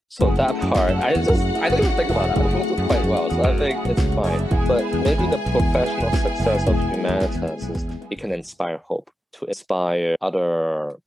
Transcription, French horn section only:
0.21 4.47 C#3 medium
0.21 4.47 F#3 medium
0.21 4.47 A3 medium
0.21 2.34 E4 medium
0.21 8.78 G#4 medium
2.37 4.49 F#4 medium
4.52 8.78 B3 medium
4.52 8.78 E4 medium

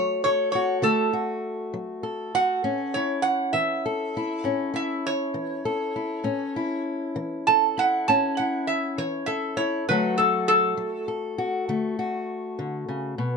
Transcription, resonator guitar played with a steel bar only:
0.00 0.22 C#5 medium
0.24 0.51 C#5 medium
0.52 0.82 C#5 medium
0.83 1.12 A4 medium
2.35 2.93 F#5 medium
2.94 3.24 C#5 medium
3.22 3.52 F#5 medium
3.53 4.43 E5 medium
4.43 4.73 F#5 medium
4.76 5.05 E5 medium
5.07 6.83 C#5 medium
7.47 7.76 A5 medium
7.79 8.07 F#5 medium
8.08 8.37 A5 medium
8.37 8.67 F#5 medium
8.67 8.97 E5 medium
8.98 9.27 C#5 medium
9.26 9.56 E5 medium
9.57 9.87 C#5 medium
9.89 10.18 B4 medium
10.18 10.47 A4 medium
10.48 11.07 A4 loud

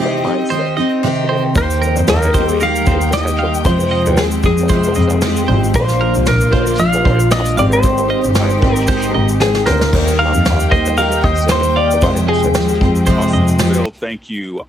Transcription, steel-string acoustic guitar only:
0.00 0.25 C3 medium
0.00 0.25 D#3 medium
0.00 0.25 C4 medium
0.00 0.24 D#4 medium
0.00 0.23 G4 medium
0.24 0.50 C4 soft
0.24 0.51 D#4 medium
0.24 0.50 G4 medium
0.50 0.77 D#3 medium
0.50 0.77 C4 medium
0.50 0.76 D#4 medium
0.50 0.75 G4 medium
0.77 1.03 C4 medium
0.77 1.03 D#4 medium
0.77 1.03 G4 medium
1.03 1.55 C3 medium
1.03 1.55 D#3 medium
1.03 1.55 C4 medium
1.03 1.56 D#4 medium
1.03 1.56 G4 loud
1.55 2.06 D#3 medium
1.55 2.07 A#3 medium
1.55 2.07 D#4 medium
1.55 2.09 G4 medium
2.07 2.34 D#3 medium
2.07 2.34 A#3 medium
2.07 2.34 D#4 medium
2.07 2.33 G4 medium
2.34 2.59 A#3 soft
2.34 2.60 D#4 soft
2.34 2.60 G4 medium
2.60 3.11 D#3 medium
2.60 3.12 A#3 medium
2.60 3.12 D#4 medium
2.60 3.14 G4 medium
3.12 3.65 D#3 medium
3.12 3.65 A#3 medium
3.12 3.65 D#4 medium
3.12 3.66 G4 medium
3.65 4.17 F2 medium
3.65 4.18 C3 medium
3.65 4.17 F3 medium
3.65 4.17 G#3 medium
3.65 4.18 C4 medium
3.65 4.18 G4 loud
4.17 4.43 F3 medium
4.17 4.43 G#3 medium
4.17 4.43 C4 medium
4.17 4.42 G4 medium
4.43 4.69 F3 soft
4.43 4.70 G#3 soft
4.43 4.69 C4 medium
4.43 4.70 G4 medium
4.70 5.22 F2 medium
4.70 5.22 C3 medium
4.70 5.21 F3 medium
4.70 5.21 G#3 medium
4.70 5.22 C4 medium
5.22 5.48 F3 medium
5.22 5.48 G#3 medium
5.22 5.48 C4 medium
5.22 5.47 G4 medium
5.48 5.73 F3 soft
5.48 5.74 G#3 medium
5.48 5.75 C4 medium
5.48 5.74 G4 medium
5.74 6.26 A#2 medium
5.74 6.24 F3 medium
5.74 6.25 A#3 medium
5.74 6.26 D4 medium
5.74 6.26 F4 loud
6.26 6.52 F3 medium
6.26 6.53 A#3 medium
6.26 6.52 D4 medium
6.26 6.50 F4 medium
6.52 6.77 A#3 soft
6.52 6.78 D4 soft
6.52 6.78 F4 medium
6.78 7.31 A#2 medium
6.78 7.30 F3 medium
6.78 7.30 A#3 medium
6.78 7.31 D4 medium
6.78 7.31 F4 medium
7.31 7.57 F3 medium
7.31 7.57 A#3 medium
7.31 7.57 D4 medium
7.31 7.57 F4 medium
7.57 8.34 G#3 medium
7.57 8.34 C4 medium
7.57 8.36 D#4 medium
7.57 8.36 G4 medium
8.35 8.62 G#3 medium
8.35 8.62 C4 medium
8.35 8.62 D#4 medium
8.35 8.60 G4 medium
8.61 8.87 C4 soft
8.61 8.87 D#4 soft
8.61 8.88 G4 medium
8.88 9.39 G#3 medium
8.88 9.39 C4 medium
8.88 9.41 D#4 medium
8.88 9.42 G4 loud
9.40 9.67 G#3 medium
9.40 9.67 C4 medium
9.40 9.66 D#4 medium
9.40 9.64 G4 medium
9.66 9.93 C4 soft
9.66 9.92 D#4 soft
9.66 9.92 G4 soft
9.93 10.43 D#3 medium
9.93 10.45 A#3 medium
9.93 10.45 D#4 medium
9.93 10.47 G4 medium
10.45 10.71 D#3 medium
10.45 10.72 A#3 medium
10.45 10.71 D#4 medium
10.45 10.70 G4 medium
10.71 10.97 A#3 soft
10.71 10.97 D#4 medium
10.71 10.97 G4 medium
10.97 11.48 D#3 medium
10.97 11.49 A#3 medium
10.97 11.50 D#4 medium
10.97 11.51 G4 medium
11.49 12.02 D#3 medium
11.49 12.02 A#3 medium
11.49 12.03 D#4 medium
11.49 12.03 G4 medium
12.02 12.54 F2 medium
12.02 12.55 C3 medium
12.02 12.54 F3 medium
12.02 12.54 G#3 medium
12.02 12.55 C4 medium
12.02 12.55 G4 medium
12.55 12.81 F3 medium
12.55 12.81 G#3 medium
12.55 12.80 C4 medium
12.55 12.80 G4 medium
12.81 13.06 F3 soft
12.81 13.07 G#3 soft
12.81 13.07 C4 soft
12.81 13.07 G4 medium
13.07 13.59 F2 medium
13.07 13.60 C3 medium
13.07 13.58 F3 medium
13.07 13.58 G#3 medium
13.07 13.59 C4 medium
13.59 13.86 F3 medium
13.59 13.86 G#3 medium
13.59 13.86 C4 medium
13.59 13.86 G4 medium

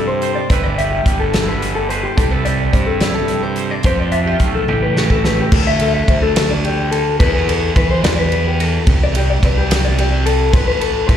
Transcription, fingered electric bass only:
0.00 0.38 G2 medium
0.50 1.00 G1 medium
1.06 2.06 G1 medium
2.18 2.68 C2 medium
2.73 3.73 G2 medium
3.84 4.35 F2 medium
4.40 4.66 B1 medium
4.68 5.43 A1 loud
5.52 6.02 D2 loud
6.08 7.20 D2 medium
7.20 7.70 E2 loud
7.76 8.01 E3 loud
8.03 8.78 E2 loud
8.87 9.37 C2 loud
9.43 10.54 C2 medium
10.54 11.03 A1 loud
11.09 11.17 A2 medium

